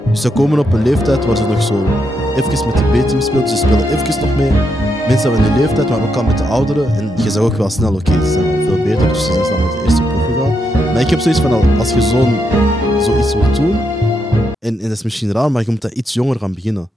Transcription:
Already playing: D#3 G#3 C#4 D#4
0.03 G#1 G#2 G#4 D#5, taiko low-mid
0.08 C#5
0.33 G#1 G#2 G#4 D#5, taiko high
0.38 C#5
0.64 G#1 G#2 G#4 C#5 D#5, taiko low
0.95 C#2 D#3 G#3 D#4 F4 F5, taiko, tam-tam
0.99 C#4
1.26 C#2 D#3 G#3
1.56 taiko low-mid
1.86 C#2 G#3 D#4 A#4 A#5, taiko
2.16 C#2 D#3 G#3
2.45 C#2 F3 C#4
2.73 C#2 G#3 D#4 G#4 G#5, taiko
2.78 G#5
3.04 C#2 D#3 G#3
3.32 F4 F5, taiko low-mid
3.63 C#2 G#3 D#4, taiko
3.93 C#2 D#3 G#3
4.22 C#2 F3 C#4
4.50 G#1 G#2 D#3 C#4 D#4 D#5, taiko
4.80 G#1 G#2 D#3 G#3
5.10 taiko low-mid
5.37 G#1 G#2 C#4 D#4 G#4 G#5, taiko
5.66 G#1 G#2 D#3 G#3 F4 F5
5.98 G#1 G#2 G#3 C#4
6.26 G#1 G#2 C#4 D#4 D#5, taiko
6.58 G#1 G#2 D#3 G#3
6.88 taiko low-mid
7.17 G#1 G#2 C#4 D#4, taiko high
7.48 G#1 G#2 D#3 G#3, taiko low-mid
7.77 G#1 G#2 G#3 C#4, taiko low
8.04 D#2 A#2 D#3 A#3 D#4 F#4 F#5, taiko
8.37 D#2 D#3 F#3
8.68 taiko low-mid
8.95 D#2 A#3 D#4 C5 C6, taiko
9.28 D#2 D#3 F#3
9.57 D#2 F#3 A#3
9.85 D#2 A#3 D#4 A#4 A#5, taiko
10.16 D#2 D#3 F#3
10.43 F#4 F#5, taiko low-mid
10.75 D#2 A#3 D#4, taiko
11.05 D#2 D#3 F#3
11.34 D#2 F#3 A#3
11.61 C#2 G#2 A#3 F4 G#4 F5, taiko
11.92 C#2 F3 C#4
12.22 taiko low-mid
12.50 C#2 A#3 G#4 A#4 A#5, taiko
12.79 C#2 F3 C#4 G#4 G#5
13.10 C#2 G#3 F4
13.40 C#2 A#3 F4 G#4 F5, taiko
13.71 C#2 F3 C#4
14.01 taiko low-mid
14.31 C#2 A#3 G#4, taiko low-mid

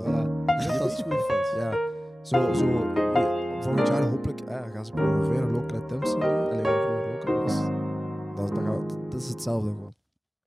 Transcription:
0.05 D#2 D#3 A#3 C#4
0.48 F5
0.69 D#5
1.11 C5
1.30 C#5
1.72 A#4
2.34 F4 G#4 C5 F5
2.47 F2 F3
2.54 G#3 D#4
2.96 D#4 G#4 C5 D#5
3.15 F4 G#4 C5 F5
3.70 A#2 G#3
3.77 C4 D4 G#4 A#4 D5
4.93 D#2
4.97 D#3 G3 C#4 G4 A#4
5.04 C#4
6.02 G3 A#3 D#4 C5
6.21 G4 A#4 D#5
6.65 G4 A#4 C#5
7.27 D#4 F#4 C5
7.46 G#2 D#3 F#3 C4
8.49 D#3 F3 G#3

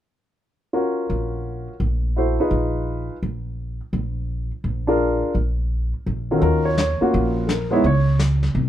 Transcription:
0.73 C#4 F4 F#4 A#4
1.10 A#1
1.80 A#1
2.16 E4 F#4 A4 C5
2.40 D#4 F4 G#4 B4
2.51 A#1
3.23 A#1
3.93 A#1
4.64 A#1
4.87 D4 F4 G#4 A#4
5.35 A#1
6.06 A#1
6.31 D#3 C#4 F4 F#4 A#4
6.38 D#2 A4
6.42 A#4, brush sweep
6.65 C#5
6.78 C#5, snare, hi-hat pedal
7.01 A#3 C#4 F4 F#4, muted upright bass stroke
7.13 A#1, brush sweep
7.46 A4, snare, hi-hat pedal
7.51 A#4
7.71 G#3 B3 D#4 E4 C#5
7.84 C#2 C#5, brush sweep
8.19 snare, hi-hat pedal
8.43 snare
8.54 C2, brush sweep

